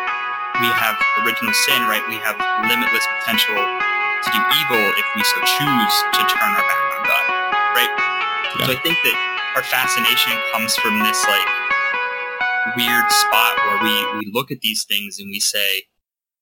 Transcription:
0.07 G#4
0.55 F#4
0.78 A4
1.01 C#5
1.48 B4
1.70 F#4
1.94 G#4
2.40 F#4
2.63 A4
2.86 C#5
3.34 B4
3.57 F#4
3.80 G#4
4.27 F#4
4.51 G#4
4.74 C#5
5.20 B4
5.42 F#4
5.67 G#4
6.13 F#4
6.36 G#4
6.59 C#5
7.05 B4
7.29 F#4
7.52 G#4
7.98 F#4
8.21 A4
8.44 C#5
8.90 B4
9.14 F#4
9.37 G#4
9.84 F#4
10.07 A4
10.31 C#5
10.78 B4
11.00 F#4
11.23 G#4
11.47 B4
11.71 C#5
11.94 B4
12.41 F#5
12.88 G#4
13.11 G#4
13.33 B4
13.57 C#5
13.81 B4

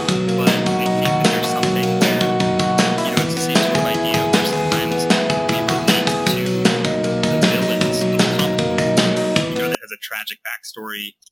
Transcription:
Already playing: B3 E4
0.00 G#4
0.08 B1 F#3, kick, hi-hat pedal, ride, tambourine
0.28 A#3, ride, tambourine
0.47 B2 D#4, snare, ride, tambourine
0.66 B1 F#4, kick, ride, tambourine
0.86 B1 D#4, ride
1.05 D#2 F#4, kick, ride, tambourine
1.24 A#3, snare, ride, tambourine
1.44 A#1 F#4, open hi-hat, ride, tambourine
1.63 B1 F#3, kick, hi-hat pedal, ride, tambourine
1.82 A#3, ride, tambourine
2.01 B2 D#4, snare, ride, tambourine
2.21 B1 F#4, kick, ride, tambourine
2.40 F#2 D#4, kick, ride, tambourine
2.59 B1 F#4, kick, ride, tambourine
2.78 A#3, snare, ride, tambourine
2.98 E4, open hi-hat, ride, tambourine
3.08 F#4
3.17 E2 E3, kick, hi-hat pedal, ride, tambourine
3.37 B3, ride
3.55 E3 E4, snare, ride, tambourine
3.75 E2 G#4, kick, ride, tambourine
3.94 E2 E4, ride
4.14 G#2 G#4, kick, ride, tambourine
4.33 E2 B3, snare, ride, tambourine
4.52 D#2 G#4, open hi-hat, ride, tambourine
4.72 E2 E3, kick, hi-hat pedal, ride, tambourine
4.91 B3, ride
5.10 E3 E4, snare, ride, tambourine
5.30 E2 G#4, kick, ride, tambourine
5.49 B2 E4, kick, ride, tambourine
5.68 E2 F#4, kick, ride, tambourine
5.78 G#4
5.88 B3, snare, ride, tambourine
6.07 G#4, kick, open hi-hat, ride, tambourine
6.26 B1 F#3, kick, hi-hat pedal, ride, tambourine
6.46 F#3, ride, tambourine
6.65 B2 A#3, snare, ride, tambourine
6.84 B1 D#4, kick, ride, tambourine
7.03 B1 A#3, ride, tambourine
7.23 D#2 D#4, kick, ride, tambourine
7.41 B1 F#3, snare, ride, tambourine
7.61 A#1 D#4, open hi-hat, ride, tambourine
7.81 B1 F#3, kick, hi-hat pedal, ride, tambourine
8.00 F#3, ride, tambourine
8.19 B2 G#3, snare, ride, tambourine
8.30 A#3
8.39 B1 D#4, kick, ride, tambourine
8.58 F#2 A#3, kick, ride, tambourine
8.78 B1 D#4, kick, ride, tambourine
8.97 F#3, snare, ride, tambourine
9.16 D#4, open hi-hat, ride, tambourine
9.36 E2 E3, kick, hi-hat pedal, ride, tambourine
9.56 B3, ride

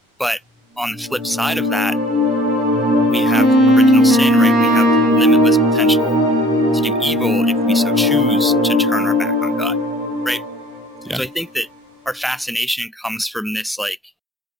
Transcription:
0.26 A#2
0.46 D4
0.52 A#3
0.62 A4
0.74 C5
3.34 C4
3.81 D#4
3.98 A#4
4.02 G4
4.10 A#3
6.44 A#2
6.56 A#3
6.66 D4
6.77 A4
6.91 C5

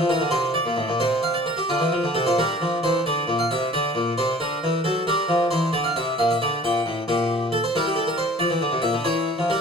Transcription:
Already playing: F4
0.09 E3 A#4
0.20 D3
0.31 C3 C5
0.54 D5
0.65 A#2
0.77 A2
0.89 A#2
1.00 C3 C5
1.23 F5
1.34 D5
1.46 A#4
1.57 G4
1.69 D3 F4
1.80 E3
1.92 F3
2.04 D3
2.15 C3 A4
2.26 A#2 C5
2.39 G3 D4 A#4
2.62 F3
2.83 E3 C5
3.06 D3 D5
3.27 A#2
3.39 F5
3.51 C3 E5
3.73 D3 D4 D5
3.95 A#2
4.18 C3 C5
4.40 D3 A#4
4.63 E3
4.84 F#3 A4
5.07 G3 D4 A#4
5.28 F3
5.51 E3 C5
5.73 D3 D5
5.84 F5
5.96 C3 E5
6.18 A#2 F5
6.31 E5
6.42 D3 D5
6.64 A#2 G5
6.86 A2
7.08 A#2 G4
7.52 A4
7.64 C5
7.75 G3 E4 A#4
7.86 G4
7.96 A4
8.07 A#4
8.18 C5
8.39 F3 D5
8.50 E3
8.61 D3
8.72 C3
8.82 A#2 E5
8.93 D3
9.04 E3 E4 C#5
9.38 F3
9.50 G3 A#4

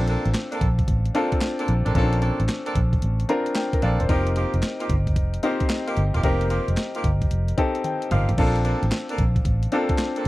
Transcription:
Already playing: A#1 C4 D4 F4 A4
0.07 A#3 C4 D4 A4, closed hi-hat
0.26 A1, closed hi-hat
0.34 snare, clap, closed hi-hat
0.52 A#3 C4 D4 A4, closed hi-hat
0.61 A#1, kick, closed hi-hat
0.79 kick, closed hi-hat
0.88 A1, kick, closed hi-hat
1.05 closed hi-hat
1.14 A#3 C4 D4 F4 A4, closed hi-hat
1.32 kick, closed hi-hat
1.41 snare, clap, closed hi-hat
1.59 A#3 C4 D4 A4, closed hi-hat
1.68 A#1, closed hi-hat
1.85 A1 A#3 C4 D4 A4, closed hi-hat
1.95 A#1 A#3 C4 C#4 D4 F4 A4, kick, closed hi-hat
2.02 D4
2.13 closed hi-hat
2.21 A#3 C4 D4 A4, closed hi-hat
2.40 A1, closed hi-hat
2.49 snare, clap, closed hi-hat
2.66 A#3 C4 D4 A4, closed hi-hat
2.75 A#1, kick, closed hi-hat
2.93 kick, closed hi-hat
3.02 A1, closed hi-hat
3.20 closed hi-hat
3.29 C4 D4 F4 A#4 A#5, closed hi-hat
3.46 closed hi-hat
3.55 G5, snare, clap, closed hi-hat
3.73 A#4, kick, closed hi-hat
3.82 A#1 A#3 C4 D4 A4 D5 F5, closed hi-hat
4.00 E1 C5, closed hi-hat
4.09 F1 A#3 C4 D#4 F4 G4 A#4, kick, closed hi-hat
4.27 closed hi-hat
4.36 A#3 D#4 F4 G4, closed hi-hat
4.54 F1, closed hi-hat
4.63 snare, clap, closed hi-hat
4.80 A#3 D#4 F4 G4, closed hi-hat
4.90 G1, kick, closed hi-hat
5.07 kick, closed hi-hat
5.16 F1, kick, closed hi-hat
5.34 closed hi-hat
5.43 A#3 C4 D#4 F4 G4 C5, closed hi-hat
5.60 kick, closed hi-hat
5.70 snare, clap, closed hi-hat
5.87 A#3 D#4 F4 G4, closed hi-hat
5.97 G1, closed hi-hat
6.14 E1 A#3 D#4 F4 G4, closed hi-hat
6.23 F1 A#3 C4 D#4 F4 G4 A#4, kick, closed hi-hat
6.41 closed hi-hat
6.50 A#3 D#4 F4 G4, closed hi-hat
6.68 F1, closed hi-hat
6.77 snare, clap, closed hi-hat
6.94 A#3 D#4 F4 G4, closed hi-hat
7.04 G1, kick, closed hi-hat
7.22 kick, closed hi-hat
7.31 F1, closed hi-hat
7.48 closed hi-hat
7.57 C4 D#4 G4 A4, kick, closed hi-hat
7.75 closed hi-hat
7.84 G5, closed hi-hat, high tom
8.02 closed hi-hat
8.11 G1 A#3 D#4 F4 G4 F5, closed hi-hat, mid tom
8.29 A1, closed hi-hat, floor tom
8.38 A#1 A#3 C4 D4 F4 A4, kick, crash
8.56 closed hi-hat
8.64 A#3 C4 D4 A4, closed hi-hat
8.83 A1, closed hi-hat
8.92 snare, clap, closed hi-hat
9.09 A#3 C4 D4 A4, closed hi-hat
9.18 A#1, kick, closed hi-hat
9.36 kick, closed hi-hat
9.45 A1, kick, closed hi-hat
9.63 closed hi-hat
9.71 A#3 C4 D4 F4 A4, closed hi-hat
9.89 kick, closed hi-hat
9.98 snare, clap, closed hi-hat
10.16 A#3 C4 D4 A4, closed hi-hat

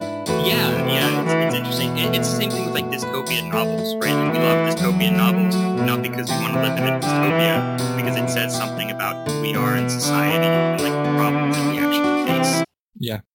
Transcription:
Already playing: G#2 D4 B4
0.01 E4, tambourine
0.26 E2 E3 A3 F#4 B4, tambourine
0.51 B2 A3
0.65 tambourine
0.75 C3, muted steel-string acoustic guitar stroke, tambourine
1.01 D3 F#4, tambourine
1.14 tambourine
1.25 E3, muted steel-string acoustic guitar stroke
1.51 B2 B4
1.76 E2, tambourine
2.03 A3
2.14 tambourine
2.26 muted steel-string acoustic guitar stroke, tambourine
2.50 F#4, tambourine
2.64 tambourine
2.78 muted steel-string acoustic guitar stroke
3.02 B4
3.26 E2, tambourine
3.53 A3
3.64 tambourine
3.78 muted steel-string acoustic guitar stroke, tambourine
4.01 D3 F#4, tambourine
4.14 tambourine
4.26 E3, muted steel-string acoustic guitar stroke
4.51 B4
4.76 E2 F#3, tambourine
5.00 A3
5.15 tambourine
5.26 muted steel-string acoustic guitar stroke
5.52 F#4, tambourine
5.77 A2 B2, tambourine
5.90 tambourine
6.03 B2
6.27 C3 E3 E4 G4, tambourine
6.53 C3 E4
6.66 tambourine
6.77 C3, muted steel-string acoustic guitar stroke, tambourine
7.02 D3 G4, tambourine
7.14 tambourine
7.28 E3, muted steel-string acoustic guitar stroke
7.54 B2 G4
7.78 C3, tambourine
8.04 E4
8.16 tambourine
8.28 muted steel-string acoustic guitar stroke, tambourine
8.53 G4, tambourine
8.66 tambourine
8.77 muted steel-string acoustic guitar stroke
9.02 G4
9.26 D3, tambourine
9.54 B2 B3
9.66 tambourine
9.78 muted steel-string acoustic guitar stroke, tambourine
10.02 D3 D4, tambourine
10.16 tambourine
10.28 E3, muted steel-string acoustic guitar stroke
10.54 F#4
10.78 D3, tambourine
11.04 B3
11.17 tambourine
11.28 muted steel-string acoustic guitar stroke
11.53 D4, tambourine
11.68 tambourine
11.77 D4, muted steel-string acoustic guitar stroke, tambourine
12.04 F#4, tambourine
12.17 tambourine
12.27 C3 E3 C4 E4 G4
12.53 E4

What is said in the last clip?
Yeah, yeah, it's it's interesting. It, it's the same thing with like dystopian novels, right? Like we love dystopian novels not because we want to live in a dystopia, because it says something about who we are in society and like the problems that we actually face Yeah.